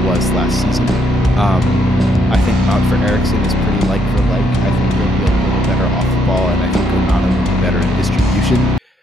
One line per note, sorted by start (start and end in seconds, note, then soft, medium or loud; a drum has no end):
0.00 0.52 B1 medium
0.00 0.49 F#2 loud
0.00 0.50 B2 loud
0.14 0.78 B0 medium
0.14 ride loud
0.50 1.59 B1 medium
0.50 1.59 F#2 medium
0.50 1.62 B2 medium
0.50 ride medium
0.87 1.20 B0 loud
0.87 2.33 B1 medium
0.87 2.32 F#2 medium
0.87 2.36 B2 medium
0.87 snare loud
0.87 ride loud
1.24 1.57 D1 loud
1.24 kick medium
1.24 ride medium
1.60 2.25 F#1 loud
1.60 2.33 B1 medium
1.60 2.32 F#2 medium
1.60 2.35 B2 medium
1.60 ride loud
1.97 2.34 B1 medium
1.97 2.32 F#2 medium
1.97 2.36 B2 loud
1.97 snare medium
2.15 floor tom loud
2.33 2.98 B0 medium
2.33 3.45 B1 medium
2.33 3.42 F#2 loud
2.33 3.43 B2 loud
2.33 kick loud
2.33 crash loud
2.71 ride medium
3.07 3.71 D1 medium
3.07 ride loud
3.43 4.52 B1 medium
3.43 4.51 F#2 medium
3.43 4.54 B2 medium
3.43 ride medium
3.80 4.44 F#1 loud
3.80 5.26 B1 medium
3.80 5.25 F#2 medium
3.80 5.28 B2 medium
3.80 snare loud
3.80 ride loud
4.17 kick medium
4.17 ride medium
4.52 5.18 D1 medium
4.52 5.25 B1 medium
4.52 5.24 F#2 medium
4.52 5.27 B2 loud
4.52 ride loud
4.90 5.25 B1 medium
4.90 5.25 F#2 medium
4.90 5.28 B2 medium
4.90 ride medium
5.25 5.91 B0 loud
5.25 6.37 B1 loud
5.25 6.34 F#2 loud
5.25 6.34 B2 loud
5.25 kick loud
5.25 ride loud
5.64 ride medium
6.00 6.64 B0 medium
6.00 ride loud
6.35 7.44 B1 medium
6.35 7.43 F#2 medium
6.35 7.46 B2 loud
6.35 ride medium
6.72 7.04 B0 medium
6.72 8.19 B1 medium
6.72 8.17 F#2 medium
6.72 8.21 B2 medium
6.72 snare loud
6.72 ride loud
7.09 7.41 D1 loud
7.09 kick medium
7.09 ride medium
7.30 snare soft
7.44 8.10 F#1 loud
7.44 8.16 B1 medium
7.44 8.16 F#2 medium
7.44 8.19 B2 medium
7.44 ride loud
7.81 8.16 B1 medium
7.81 8.17 F#2 medium
7.81 8.19 B2 medium
7.81 ride medium
8.17 8.78 B0 loud
8.17 8.78 B1 medium
8.17 8.78 F#2 loud
8.17 8.78 B2 loud
8.17 kick loud
8.17 crash loud
8.55 ride medium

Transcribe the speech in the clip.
was last season. Um, I think Mount for Eriksen is pretty like for like. I think they'll be a little better off the ball, and I think Onana will be better in distribution.